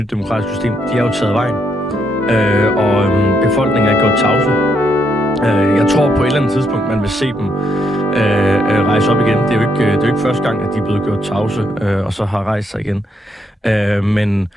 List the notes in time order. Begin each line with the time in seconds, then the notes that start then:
0.19 G1 B3 D4 B4
0.78 C4 E5
1.08 B3
1.36 D4 D5
1.92 C2 A3 E4 C5
2.20 B4
2.49 F#4
2.76 A4
3.04 E4 C5
3.60 C#2 C#4 G4 E5
4.17 D2 B3
4.46 D4 B4
4.75 A3 F#4 A4
5.05 E4
5.37 G2 B3 D4 A4
6.00 E4 G4
6.33 D4
6.67 E4
7.01 D4
7.34 G1 D3 G3 B3 G4